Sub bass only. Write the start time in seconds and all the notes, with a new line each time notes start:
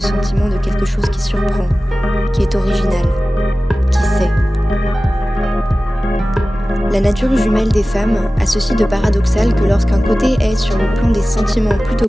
Already playing: F1
1.04 F1
2.37 F1
3.71 C2
4.04 G#1
4.70 F1
5.04 D#1
6.37 D#1
7.70 D#1
9.04 A#1
9.37 G#1
9.71 A#1
10.04 D#1
10.24 D#1
10.37 F1
11.71 F1